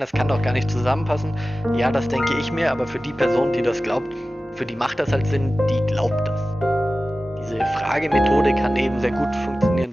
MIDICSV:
0, 0, Header, 1, 2, 480
1, 0, Start_track
1, 0, Key_signature, -4, "major"
1, 0, Tempo, 1001669
1, 63, Time_signature, 9, 3, 24, 8
1, 1021, Tempo, 1077199
1, 1501, Tempo, 1271186
1, 1981, Tempo, 1132075
1, 2461, Tempo, 1003344
1, 4485, End_track
2, 0, Start_track
2, 0, Title_t, "Grand piano"
2, 0, Program_c, 0, 0
2, 64, Note_on_c, 0, 32, 41
2, 147, Control_c, 0, 64, 127
2, 788, Note_on_c, 0, 58, 38
2, 1022, Note_on_c, 0, 82, 30
2, 1040, Note_on_c, 0, 87, 29
2, 1051, Note_on_c, 0, 89, 29
2, 1064, Note_on_c, 0, 96, 31
2, 1499, Note_on_c, 0, 72, 51
2, 1501, Note_on_c, 0, 65, 46
2, 1931, Note_off_c, 0, 58, 0
2, 2219, Note_off_c, 0, 72, 0
2, 2220, Note_off_c, 0, 32, 0
2, 2220, Note_off_c, 0, 65, 0
2, 2220, Note_off_c, 0, 82, 0
2, 2229, Note_off_c, 0, 87, 0
2, 2233, Note_on_c, 0, 32, 39
2, 2234, Note_off_c, 0, 89, 0
2, 2240, Note_off_c, 0, 96, 0
2, 2245, Control_c, 0, 64, 0
2, 2316, Control_c, 0, 64, 127
2, 2452, Note_on_c, 0, 72, 57
2, 2700, Note_on_c, 0, 75, 57
2, 2705, Note_off_c, 0, 72, 0
2, 2940, Note_on_c, 0, 77, 67
2, 2943, Note_on_c, 0, 67, 35
2, 2945, Note_off_c, 0, 75, 0
2, 2945, Note_on_c, 0, 72, 34
2, 3414, Note_on_c, 0, 79, 66
2, 3420, Note_off_c, 0, 77, 0
2, 3642, Note_off_c, 0, 67, 0
2, 3644, Note_off_c, 0, 32, 0
2, 3644, Note_off_c, 0, 72, 0
2, 3659, Note_on_c, 0, 80, 76
2, 3660, Note_off_c, 0, 79, 0
2, 3661, Note_on_c, 0, 65, 37
2, 3663, Note_on_c, 0, 56, 33
2, 3663, Note_on_c, 0, 63, 34
2, 3666, Note_on_c, 0, 37, 44
2, 3667, Note_on_c, 0, 72, 34
2, 3674, Control_c, 0, 64, 0
2, 3745, Control_c, 0, 64, 127
2, 4141, Note_off_c, 0, 80, 0
2, 4144, Note_on_c, 0, 77, 57
2, 4362, Note_off_c, 0, 56, 0
2, 4362, Note_off_c, 0, 63, 0
2, 4364, Note_off_c, 0, 37, 0
2, 4365, Note_off_c, 0, 65, 0
2, 4365, Note_off_c, 0, 72, 0
2, 4379, Note_on_c, 0, 72, 56
2, 4382, Note_off_c, 0, 77, 0
2, 4384, Note_on_c, 0, 41, 39
2, 4389, Control_c, 0, 64, 0
2, 4480, Control_c, 0, 64, 127
2, 4485, Note_off_c, 0, 41, 0
2, 4485, Note_off_c, 0, 72, 0
2, 4485, End_track
0, 0, End_of_file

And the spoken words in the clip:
das kann doch gar nicht zusammenpassen. Ja, das denke ich mir, aber für die Person, die das glaubt, für die macht das halt Sinn, die glaubt das. Diese Fragemethode kann eben sehr gut funktionieren